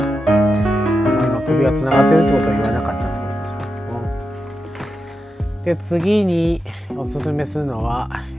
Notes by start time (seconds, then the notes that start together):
Already playing: C#3 E4 C#5
0.27 G#2 D#4 D#5
0.65 F#4
0.86 E4
1.05 C3 D#4
1.47 D#3
1.91 C#3 G#3 C#4 G#4 F5